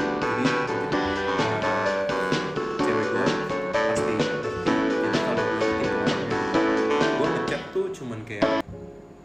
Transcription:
0.00 0.18 D2 medium
0.00 0.44 B3 medium
0.00 0.20 D4 medium
0.00 0.23 D4 medium
0.00 0.45 D4 medium
0.00 0.20 G4 medium
0.00 0.22 G4 medium
0.00 0.45 G4 medium
0.00 0.20 B4 medium
0.00 0.46 B4 medium
0.21 0.41 B2 medium
0.21 0.92 D4 medium
0.21 0.46 F#4 medium
0.21 0.91 G4 soft
0.21 0.45 A4 medium
0.21 0.92 B4 medium
0.21 kick medium
0.21 closed hi-hat medium
0.44 0.65 B2 loud
0.44 0.68 B3 medium
0.44 0.69 D4 medium
0.44 0.68 G4 medium
0.44 0.69 G4 medium
0.44 0.68 B4 medium
0.44 0.67 B4 medium
0.44 snare loud
0.44 closed hi-hat medium
0.67 0.88 F#2 medium
0.67 0.93 D4 soft
0.67 0.91 F#4 medium
0.67 0.92 G4 soft
0.67 0.92 A4 medium
0.67 0.92 B4 soft
0.67 closed hi-hat medium
0.92 1.22 G2 medium
0.92 1.16 D4 medium
0.92 1.16 F#4 medium
0.92 2.76 F#4 medium
0.92 2.76 G4 medium
0.92 2.76 B4 medium
0.92 kick medium
0.92 crash medium
1.16 1.40 G4 medium
1.16 1.39 B4 medium
1.16 closed hi-hat medium
1.26 1.56 F#2 medium
1.39 1.63 F#4 medium
1.39 1.62 A4 medium
1.39 snare medium
1.39 closed hi-hat medium
1.62 2.02 G2 medium
1.62 1.86 A4 medium
1.62 1.85 C#5 medium
1.62 kick medium
1.62 closed hi-hat medium
1.86 2.08 B4 medium
1.86 2.09 D5 medium
1.86 closed hi-hat medium
2.09 2.49 F#2 medium
2.09 2.54 G4 medium
2.09 2.53 B4 medium
2.09 kick medium
2.09 closed hi-hat medium
2.32 snare loud
2.32 closed hi-hat loud
2.56 2.76 C#2 medium
2.56 2.79 F#4 medium
2.56 2.80 A4 medium
2.56 kick medium
2.56 open hi-hat medium
2.79 3.09 D2 medium
2.79 4.63 D4 medium
2.79 3.03 D4 medium
2.79 4.63 F#4 medium
2.79 3.03 F#4 medium
2.79 4.63 C#5 medium
2.79 kick medium
2.79 closed hi-hat medium
3.03 3.27 G4 medium
3.03 3.26 B4 medium
3.03 closed hi-hat medium
3.14 3.44 G2 medium
3.26 3.50 F#4 medium
3.26 3.50 A4 medium
3.26 snare loud
3.26 closed hi-hat loud
3.49 3.69 F#2 medium
3.49 3.74 A4 medium
3.49 3.74 C#5 medium
3.49 kick medium
3.49 closed hi-hat medium
3.73 3.93 A2 loud
3.73 3.96 A4 medium
3.73 3.97 D5 medium
3.73 closed hi-hat medium
3.96 4.36 D2 medium
3.96 4.20 F#4 medium
3.96 4.20 A4 medium
3.96 kick medium
3.96 closed hi-hat medium
4.20 4.44 F#4 medium
4.20 4.44 B4 medium
4.20 snare loud
4.20 closed hi-hat medium
4.43 4.67 F#4 medium
4.43 4.67 A4 medium
4.43 open hi-hat medium
4.66 5.13 A2 medium
4.66 4.97 A2 medium
4.66 5.13 A3 medium
4.66 5.13 B3 medium
4.66 6.50 C#4 medium
4.66 5.13 C#4 medium
4.66 4.91 C#4 medium
4.66 5.15 E4 medium
4.66 4.91 E4 medium
4.66 6.50 A4 medium
4.66 6.51 B4 medium
4.66 kick medium
4.66 closed hi-hat medium
4.90 5.14 G4 medium
4.90 5.14 B4 medium
4.90 closed hi-hat medium
5.02 5.32 G2 medium
5.13 5.60 A3 medium
5.13 5.60 B3 medium
5.13 5.60 C#4 medium
5.13 5.61 E4 medium
5.13 5.38 E4 medium
5.13 5.37 A4 medium
5.13 snare loud
5.13 closed hi-hat loud
5.37 5.85 A2 loud
5.37 5.61 G4 medium
5.37 5.61 B4 medium
5.37 kick medium
5.37 closed hi-hat medium
5.60 6.07 A2 medium
5.60 6.07 A3 medium
5.60 6.07 B3 medium
5.60 6.08 C#4 medium
5.60 6.09 E4 medium
5.60 5.84 A4 medium
5.60 5.84 C#5 medium
5.60 closed hi-hat medium
5.83 6.24 G2 medium
5.83 6.29 G4 medium
5.83 6.28 B4 medium
5.83 kick medium
5.83 closed hi-hat medium
6.07 6.31 A3 medium
6.07 6.30 B3 medium
6.07 6.31 C#4 medium
6.07 6.29 E4 medium
6.07 snare loud
6.07 closed hi-hat loud
6.30 6.51 G2 medium
6.30 6.54 B3 soft
6.30 6.54 C#4 soft
6.30 6.54 E4 medium
6.30 6.54 F#4 medium
6.30 6.55 A4 medium
6.30 kick medium
6.30 open hi-hat medium
6.53 6.84 A2 loud
6.53 7.01 A2 medium
6.53 7.00 A3 medium
6.53 7.00 B3 medium
6.53 7.46 C#4 medium
6.53 7.01 C#4 medium
6.53 6.78 C#4 medium
6.53 6.78 E4 medium
6.53 7.02 E4 medium
6.53 7.46 A4 medium
6.53 7.46 B4 medium
6.53 kick loud
6.53 closed hi-hat medium
6.77 7.02 F#4 medium
6.77 7.01 A4 medium
6.77 closed hi-hat medium
6.89 7.19 D3 loud
7.00 7.24 A3 medium
7.00 7.24 B3 medium
7.00 7.25 C#4 medium
7.00 7.23 E4 medium
7.00 7.25 E4 medium
7.00 7.25 G4 medium
7.00 snare loud
7.00 closed hi-hat loud
7.24 7.44 C#3 medium
7.24 7.48 B3 medium
7.24 7.49 C#4 soft
7.24 7.48 E4 medium
7.24 7.49 F#4 medium
7.24 7.48 A4 medium
7.24 kick medium
7.24 closed hi-hat medium
7.47 kick loud
7.47 crash medium
8.42 8.61 A2 medium
8.42 8.61 C#4 medium
8.42 8.61 E4 loud
8.42 8.61 E4 medium
8.42 8.61 A4 medium
8.42 8.61 C#5 medium
8.42 kick loud
8.42 crash medium

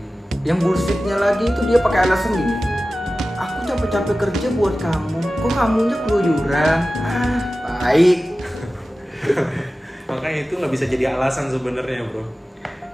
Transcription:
0.31 0.53 C#2 loud
0.31 4.89 D#3 medium
0.31 2.60 B3 medium
0.31 2.60 F4 medium
0.31 9.50 A#4 medium
0.31 kick loud
0.31 closed hi-hat medium
0.47 closed hi-hat soft
0.60 1.06 C#5 medium
0.60 closed hi-hat medium
0.75 0.86 C#2 loud
0.75 1.11 B3 medium
0.75 1.11 D#4 medium
0.75 1.11 F4 medium
0.75 1.11 A#4 medium
0.75 closed hi-hat medium
0.89 1.10 B1 medium
0.89 kick loud
0.89 snare loud
0.89 clap medium
1.04 1.49 D#5 loud
1.04 closed hi-hat soft
1.18 closed hi-hat medium
1.33 closed hi-hat medium
1.47 1.54 F4 medium
1.47 1.55 G#4 medium
1.47 1.93 F5 loud
1.47 kick loud
1.47 closed hi-hat medium
1.62 1.75 B3 medium
1.62 1.76 D#4 medium
1.62 1.76 F4 medium
1.62 1.76 A#4 medium
1.62 closed hi-hat medium
1.76 2.06 G#1 medium
1.76 closed hi-hat medium
1.90 2.12 B3 medium
1.90 2.12 D#4 medium
1.90 2.12 F4 medium
1.90 2.12 A#4 loud
1.90 2.36 A#5 loud
1.90 closed hi-hat soft
2.04 2.35 A#1 medium
2.04 kick loud
2.04 snare loud
2.04 clap medium
2.20 closed hi-hat medium
2.33 2.55 G1 medium
2.33 2.62 B3 medium
2.33 2.62 D#4 medium
2.33 2.62 F4 medium
2.33 2.62 A#4 medium
2.33 2.62 G#5 loud
2.33 closed hi-hat medium
2.48 closed hi-hat medium
2.62 2.83 F#1 loud
2.62 4.91 G#3 medium
2.62 9.51 F#4 medium
2.62 2.94 G#5 loud
2.62 kick loud
2.62 closed hi-hat medium
2.78 closed hi-hat medium
2.91 3.36 F#5 loud
2.91 closed hi-hat medium
3.06 3.17 F#1 medium
3.06 closed hi-hat medium
3.20 3.41 A#1 loud
3.20 kick loud
3.20 snare loud
3.20 clap medium
3.35 3.67 F#5 medium
3.35 closed hi-hat soft
3.49 closed hi-hat medium
3.64 4.51 D#5 medium
3.64 closed hi-hat medium
3.78 kick loud
3.78 closed hi-hat medium
3.92 4.06 C#4 medium
3.92 4.06 D#4 medium
3.92 4.06 G#4 medium
3.92 4.06 A#4 loud
3.92 closed hi-hat medium
4.07 4.28 A#1 medium
4.07 closed hi-hat medium
4.21 4.28 G#4 medium
4.21 4.29 A#4 medium
4.21 closed hi-hat soft
4.35 4.85 C#4 loud
4.35 4.85 D#4 medium
4.35 4.86 G#4 medium
4.35 4.86 A#4 loud
4.35 kick loud
4.35 snare loud
4.35 clap medium
4.51 4.61 F#1 medium
4.51 closed hi-hat soft
4.64 4.76 A#1 loud
4.64 closed hi-hat medium
4.79 4.90 A1 medium
4.79 closed hi-hat medium
4.93 5.14 G#1 medium
4.93 9.51 C#3 medium
4.93 9.51 B3 medium
4.93 kick loud
4.93 closed hi-hat medium
5.09 closed hi-hat medium
5.22 5.68 C#5 loud
5.22 closed hi-hat medium
5.37 5.47 G#1 loud
5.37 5.72 B3 medium
5.37 5.72 C#4 medium
5.37 5.72 F#4 medium
5.37 5.73 A#4 medium
5.37 closed hi-hat medium
5.51 5.72 A#1 medium
5.51 kick loud
5.51 snare loud
5.51 clap medium
5.66 6.10 D#5 loud
5.66 closed hi-hat soft
5.79 closed hi-hat medium
5.95 closed hi-hat medium
6.08 6.16 F#4 medium
6.08 6.16 G#4 medium
6.08 6.54 F5 loud
6.08 kick loud
6.08 closed hi-hat medium
6.23 6.37 B3 loud
6.23 6.37 C#4 medium
6.23 6.37 F#4 medium
6.23 6.37 A#4 loud
6.23 closed hi-hat soft
6.37 6.59 F#1 medium
6.37 closed hi-hat medium
6.52 6.73 B3 medium
6.52 6.73 C#4 medium
6.52 6.74 F#4 medium
6.52 6.74 G#4 medium
6.52 6.66 A#5 loud
6.52 closed hi-hat soft
6.66 6.87 G#1 loud
6.66 7.12 G#5 loud
6.66 kick loud
6.66 snare loud
6.66 clap medium
6.82 closed hi-hat medium
6.95 7.16 A1 medium
6.95 7.52 B3 medium
6.95 7.52 C#4 medium
6.95 7.52 F#4 medium
6.95 7.52 A#4 medium
6.95 closed hi-hat medium
7.10 8.97 F#5 loud
7.10 closed hi-hat medium
7.24 7.45 G#1 loud
7.24 kick loud
7.24 closed hi-hat medium
7.39 closed hi-hat medium
7.53 closed hi-hat medium
7.68 7.78 G#1 loud
7.68 closed hi-hat soft
7.81 8.02 B1 medium
7.81 kick loud
7.81 snare loud
7.81 clap medium
7.97 closed hi-hat soft
8.10 closed hi-hat medium
8.25 closed hi-hat medium
8.39 kick loud
8.39 snare medium
8.54 8.68 B3 loud
8.54 8.68 C#4 medium
8.54 8.68 F#4 medium
8.54 8.68 A#4 loud
8.54 snare soft
8.68 8.89 B1 loud
8.83 8.90 F#4 medium
8.83 8.90 A#4 loud
8.83 snare medium
8.96 9.47 B3 medium
8.96 9.47 C#4 medium
8.96 9.47 F#4 medium
8.96 9.47 A#4 loud
8.96 kick loud
8.96 snare medium
9.12 9.22 G#1 medium
9.26 9.37 A#1 loud
9.26 snare medium
9.41 9.51 A1 medium
9.41 snare medium

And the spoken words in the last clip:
Yang bullshitnya lagi itu dia pakai alasan gini aku capek-capek kerja buat kamu kok kamunya keluyuran? Ah baik makanya itu nggak bisa jadi alasan sebenarnya bro.